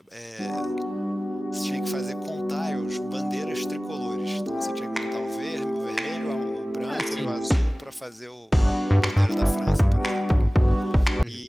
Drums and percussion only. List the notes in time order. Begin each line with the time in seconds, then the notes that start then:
4.96 finger snap
5.98 finger snap
7.00 finger snap
7.51 kick, snare
8.52 kick, crash
9.03 finger snap
9.79 kick
10.05 finger snap
10.30 kick
10.56 kick
10.94 kick
11.07 finger snap